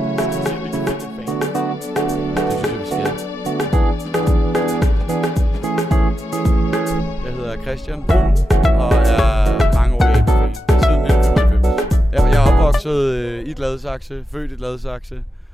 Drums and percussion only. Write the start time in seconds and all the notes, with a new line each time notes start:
0.18 cross-stick, shaker
0.32 shaker
0.46 cross-stick, shaker
0.73 shaker
0.87 cross-stick, shaker
1.00 shaker
1.27 shaker
1.41 cross-stick, shaker
1.55 shaker
1.82 shaker
1.96 cross-stick, shaker
2.09 shaker
2.37 cross-stick, shaker
2.50 shaker
2.64 cross-stick, shaker
2.91 shaker
3.05 cross-stick, shaker
3.18 shaker
3.45 shaker
3.60 cross-stick, shaker
3.73 kick, shaker
4.00 shaker
4.14 cross-stick, shaker
4.27 kick, shaker
4.55 cross-stick, shaker
4.68 shaker
4.82 kick, cross-stick, shaker
5.09 shaker
5.24 cross-stick, shaker
5.36 kick, shaker
5.63 shaker
5.78 cross-stick, shaker
5.91 kick, shaker
6.18 shaker
6.33 shaker
6.45 kick, shaker
6.73 cross-stick, shaker
6.87 shaker
8.09 kick, shaker
8.36 shaker
8.51 cross-stick, shaker
8.63 kick, shaker
8.91 cross-stick, shaker
9.05 shaker
9.18 kick, cross-stick, shaker
9.46 shaker
9.60 cross-stick, shaker
9.73 kick, shaker
10.00 shaker
10.14 cross-stick, mid tom, shaker
10.27 kick, shaker
10.54 shaker
10.69 cross-stick, shaker
10.82 kick, shaker
11.09 cross-stick, shaker
11.23 shaker
11.36 kick, cross-stick, shaker
11.64 shaker
11.78 cross-stick, shaker
11.91 kick, shaker
12.18 shaker
12.33 cross-stick, mid tom, shaker
12.46 kick, shaker
12.73 shaker